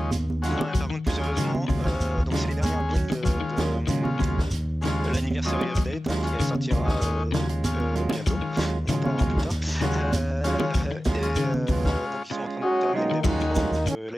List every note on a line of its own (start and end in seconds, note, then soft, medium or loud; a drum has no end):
0.00 0.54 D#2 medium
0.00 0.10 G#3 medium
0.00 0.16 G#3 soft
0.00 0.11 C#4 medium
0.00 0.16 C#4 soft
0.00 0.11 D#4 medium
0.00 0.15 F4 soft
0.11 closed hi-hat medium
0.11 high conga medium
0.11 shekere medium
0.30 high conga medium
0.42 0.63 F#3 medium
0.42 0.81 G#3 medium
0.42 0.63 G#3 medium
0.42 0.81 C#4 medium
0.42 0.64 C#4 medium
0.42 0.64 F4 medium
0.42 0.81 F#4 medium
0.42 snare soft
0.42 closed hi-hat medium
0.42 shekere soft
0.59 0.72 D#3 medium
0.59 high conga medium
0.74 0.89 D#2 medium
0.74 0.88 F#3 medium
0.74 kick medium
0.74 closed hi-hat medium
0.74 high conga soft
0.74 shekere medium
0.90 1.17 D#3 medium
1.06 1.33 D#2 medium
1.06 1.26 F#3 medium
1.06 1.26 G#3 medium
1.06 1.26 C#4 medium
1.06 1.26 F4 medium
1.06 kick medium
1.06 snare medium
1.06 closed hi-hat soft
1.06 high conga medium
1.06 shekere soft
1.20 1.52 G#3 medium
1.20 1.52 C#4 medium
1.20 1.52 F4 medium
1.20 closed hi-hat soft
1.37 1.64 C#3 medium
1.37 1.64 D#3 medium
1.37 1.57 F#3 medium
1.37 1.57 G#3 medium
1.37 1.57 C#4 medium
1.37 1.57 F4 medium
1.37 snare soft
1.37 closed hi-hat medium
1.37 high conga soft
1.37 shekere medium
1.55 high conga medium
1.68 1.96 D#2 medium
1.68 1.95 C#3 medium
1.68 1.88 F#3 medium
1.68 1.88 G#3 medium
1.68 1.88 C#4 medium
1.68 1.88 F4 medium
1.68 kick medium
1.68 open hi-hat medium
1.68 shekere soft
1.85 2.23 G#3 medium
1.85 2.23 C#4 medium
1.85 2.23 F4 medium
1.85 kick medium
1.85 snare medium
2.00 3.05 D#2 medium
2.00 closed hi-hat medium
2.00 high conga soft
2.00 shekere medium
2.18 kick medium
2.31 2.58 C#3 medium
2.31 2.48 F#3 medium
2.31 2.47 G#3 medium
2.31 2.47 C#4 medium
2.31 2.48 F4 medium
2.31 snare medium
2.31 closed hi-hat soft
2.31 shekere soft
2.48 2.67 G#3 soft
2.48 2.66 C#4 soft
2.48 closed hi-hat soft
2.63 2.93 G#3 medium
2.63 2.93 C#4 medium
2.63 2.94 G#4 medium
2.63 closed hi-hat medium
2.63 high conga medium
2.63 shekere medium
2.80 high conga medium
2.94 3.13 F#3 medium
2.94 3.14 C#4 medium
2.94 kick medium
2.94 closed hi-hat soft
2.94 shekere soft
3.10 3.23 D#3 medium
3.10 closed hi-hat soft
3.10 high conga medium
3.23 3.38 F#3 medium
3.23 3.64 G#3 medium
3.23 3.63 C#4 medium
3.23 3.64 F4 medium
3.23 kick medium
3.23 closed hi-hat medium
3.23 shekere medium
3.27 3.40 D#2 medium
3.27 high conga soft
3.41 3.68 D#3 medium
3.57 3.83 D#2 medium
3.57 3.77 F#3 medium
3.57 3.77 G#3 medium
3.57 3.77 C#4 medium
3.57 3.78 F4 medium
3.57 snare medium
3.57 closed hi-hat soft
3.57 high conga medium
3.57 shekere soft
3.87 4.15 C#3 medium
3.87 4.14 D#3 medium
3.87 4.08 F#3 medium
3.87 4.08 G#3 medium
3.87 4.08 C#4 medium
3.87 4.08 F4 medium
3.87 closed hi-hat medium
3.87 high conga soft
3.87 shekere medium
4.03 4.41 G#3 medium
4.03 4.42 C#4 medium
4.03 4.42 F4 medium
4.03 high conga medium
4.19 4.47 D#2 medium
4.19 4.46 C#3 medium
4.19 4.39 F#3 medium
4.19 4.39 G#3 medium
4.19 4.40 C#4 medium
4.19 4.40 F4 medium
4.19 kick medium
4.19 closed hi-hat soft
4.19 high conga medium
4.19 shekere soft
4.38 kick medium
4.38 snare medium
4.51 5.56 D#2 medium
4.51 closed hi-hat medium
4.51 high conga soft
4.51 shekere medium
4.81 5.10 C#3 medium
4.81 5.12 G#3 medium
4.81 4.99 G#3 medium
4.81 5.13 C#4 medium
4.81 4.99 C#4 medium
4.81 5.13 F4 medium
4.81 4.98 F4 medium
4.81 muted clean electric guitar stroke medium
4.81 closed hi-hat soft
4.81 shekere soft
4.85 snare medium
4.99 5.18 G#3 soft
4.99 5.18 C#4 soft
4.99 5.17 F4 soft
4.99 snare soft
5.13 closed hi-hat medium
5.13 high conga medium
5.13 shekere medium
5.31 high conga medium
5.44 5.65 F#3 medium
5.44 5.83 G#3 medium
5.44 5.65 G#3 medium
5.44 5.83 C#4 medium
5.44 5.65 C#4 medium
5.44 5.84 D#4 medium
5.44 5.65 F4 medium
5.44 closed hi-hat soft
5.44 shekere soft
5.61 5.75 F3 medium
5.61 high conga medium
5.75 5.91 D#2 medium
5.75 5.91 F#3 medium
5.75 kick medium
5.75 closed hi-hat medium
5.75 high conga soft
5.75 shekere medium
5.93 6.20 D#3 medium
6.06 6.34 D#2 medium
6.06 6.27 F#3 medium
6.06 6.27 G#3 medium
6.06 6.28 C#4 medium
6.06 6.28 F4 medium
6.06 closed hi-hat medium
6.06 high conga medium
6.06 shekere soft
6.10 snare medium
6.23 6.54 G#3 medium
6.23 6.54 C#4 medium
6.23 6.55 F4 medium
6.23 closed hi-hat soft
6.39 6.65 C#3 medium
6.39 6.66 D#3 medium
6.39 closed hi-hat medium
6.39 high conga soft
6.39 shekere medium
6.55 high conga medium
6.71 6.97 D#2 medium
6.71 6.97 C#3 medium
6.71 6.90 F#3 medium
6.71 6.90 G#3 medium
6.71 6.91 C#4 medium
6.71 6.91 F4 medium
6.71 kick medium
6.71 closed hi-hat soft
6.71 shekere soft
6.84 7.23 G#3 medium
6.84 7.23 C#4 medium
6.84 7.23 D#4 medium
6.88 kick medium
6.88 snare medium
7.01 8.06 D#2 medium
7.01 closed hi-hat medium
7.01 high conga soft
7.01 shekere medium
7.32 7.59 C#3 medium
7.32 7.49 F#3 medium
7.32 7.48 C#4 medium
7.32 7.48 F4 medium
7.32 snare medium
7.32 closed hi-hat soft
7.32 shekere soft
7.49 7.68 G#3 soft
7.49 7.67 C#4 soft
7.49 7.67 F4 soft
7.49 closed hi-hat soft
7.64 7.94 G#3 medium
7.64 7.95 C#4 medium
7.64 7.95 F4 medium
7.64 closed hi-hat medium
7.64 high conga medium
7.64 shekere medium
7.80 high conga medium
7.95 8.14 F#3 medium
7.95 8.14 G#3 medium
7.95 8.15 C#4 medium
7.95 8.15 F4 medium
7.95 closed hi-hat soft
7.95 shekere soft
8.09 8.24 D#3 medium
8.09 snare soft
8.09 closed hi-hat soft
8.09 high conga loud
8.26 8.40 D#2 medium
8.26 8.40 F#3 medium
8.26 8.65 G#3 medium
8.26 8.65 C#4 medium
8.26 8.66 F4 medium
8.26 kick medium
8.26 closed hi-hat medium
8.26 high conga soft
8.26 shekere medium
8.42 8.69 D#3 medium
8.57 8.83 D#2 medium
8.57 8.76 F#3 medium
8.57 8.77 G#3 medium
8.57 8.77 C#4 medium
8.57 8.77 F4 medium
8.57 snare medium
8.57 closed hi-hat soft
8.57 high conga medium
8.57 shekere soft
8.88 9.15 C#3 medium
8.88 9.15 D#3 medium
8.88 9.08 F#3 medium
8.88 9.08 G#3 medium
8.88 9.08 C#4 medium
8.88 9.08 F4 medium
8.88 closed hi-hat medium
8.88 high conga soft
8.88 shekere medium
9.04 9.42 G#3 medium
9.04 9.42 C#4 medium
9.04 9.43 F4 medium
9.04 high conga medium
9.19 9.47 D#2 medium
9.19 9.46 C#3 medium
9.19 9.40 F#3 medium
9.19 9.40 G#3 medium
9.19 9.40 C#4 medium
9.19 9.40 F4 medium
9.19 kick medium
9.19 closed hi-hat soft
9.19 high conga medium
9.19 shekere soft
9.37 kick medium
9.37 snare medium
9.50 10.55 D#2 medium
9.50 snare soft
9.50 closed hi-hat medium
9.50 high conga soft
9.50 shekere medium
9.67 snare soft
9.81 10.08 C#3 medium
9.81 9.99 F#3 medium
9.81 10.12 G#3 medium
9.81 9.99 G#3 medium
9.81 10.13 C#4 medium
9.81 9.99 C#4 medium
9.81 9.98 F4 medium
9.81 10.13 F#4 loud
9.81 snare medium
9.81 closed hi-hat soft
9.81 shekere soft
10.00 10.18 G#3 soft
10.00 10.17 C#4 soft
10.00 10.17 F4 soft
10.12 closed hi-hat medium
10.12 high conga medium
10.12 shekere medium
10.44 10.65 F#3 medium
10.44 10.82 G#3 medium
10.44 10.65 G#3 medium
10.44 10.82 C#4 medium
10.44 10.65 C#4 medium
10.44 10.82 F4 loud
10.44 10.65 F4 medium
10.44 snare soft
10.44 closed hi-hat medium
10.44 shekere soft
10.60 10.73 D#3 medium
10.60 high conga medium
10.74 10.89 D#2 medium
10.74 10.89 F#3 medium
10.74 kick medium
10.74 closed hi-hat medium
10.74 high conga soft
10.74 shekere medium
10.91 11.18 D#3 medium
11.05 11.33 D#2 medium
11.05 11.27 F#3 medium
11.05 11.27 G#3 medium
11.05 kick medium
11.05 snare medium
11.05 closed hi-hat medium
11.05 high conga medium
11.05 shekere soft
11.09 11.27 C#4 medium
11.09 11.27 F4 medium
11.22 11.53 G#3 medium
11.22 11.53 C#4 medium
11.22 11.53 F4 medium
11.22 closed hi-hat soft
11.35 11.63 C#3 medium
11.35 11.64 D#3 medium
11.35 closed hi-hat medium
11.35 high conga soft
11.35 shekere medium
11.54 high conga medium
11.67 11.95 D#2 medium
11.67 11.95 C#3 medium
11.67 11.89 F#3 medium
11.67 11.89 G#3 medium
11.67 11.89 C#4 medium
11.67 kick medium
11.67 open hi-hat medium
11.67 high conga medium
11.67 shekere soft
11.72 11.90 F4 medium
11.85 12.23 G#3 medium
11.85 12.23 C#4 medium
11.85 12.23 F4 loud
11.85 kick medium
11.85 snare medium
12.30 12.46 G#3 medium
12.30 12.46 C#4 medium
12.30 12.45 F4 medium
12.30 muted clean electric guitar stroke medium
12.47 12.66 G#3 soft
12.47 12.66 C#4 soft
12.47 12.65 F4 medium
12.61 12.92 G#3 medium
12.61 12.92 C#4 medium
12.61 12.93 C#4 medium
12.61 12.93 D#4 medium
12.61 12.92 F#4 loud
12.66 12.93 F#3 medium
12.93 13.23 D#3 medium
12.93 13.13 F#3 medium
12.93 13.13 G#3 medium
12.93 13.23 A#3 medium
12.93 13.14 C#4 medium
12.93 13.22 D#4 medium
12.93 13.14 F4 medium
13.11 13.23 D#3 medium
13.23 13.65 D#2 medium
13.23 13.38 F#3 medium
13.23 13.44 F#3 medium
13.23 13.71 G#3 medium
13.23 13.44 G#3 medium
13.23 13.44 C#4 medium
13.23 13.71 C#4 medium
13.23 13.90 D#4 loud
13.23 13.44 F4 medium
13.23 kick medium
13.23 snare soft
13.23 crash medium
13.23 high conga soft
13.23 low conga medium
13.23 shekere medium
13.27 13.84 D#3 medium
13.27 13.93 A#3 medium
13.27 13.72 F#4 medium
13.40 13.68 D#3 medium
13.40 shekere soft
13.55 13.75 F#3 medium
13.55 13.75 G#3 medium
13.55 13.75 C#4 medium
13.55 13.76 F4 medium
13.55 kick medium
13.55 snare medium
13.55 closed hi-hat medium
13.55 high conga medium
13.55 low conga medium
13.55 shekere medium
13.71 13.84 D#2 medium
13.71 snare soft
13.71 shekere soft
13.86 13.95 D#3 medium
13.86 13.95 C#4 medium
13.86 closed hi-hat medium
13.86 high conga soft
13.86 shekere medium
13.90 13.95 C#3 medium
13.90 13.95 G#3 medium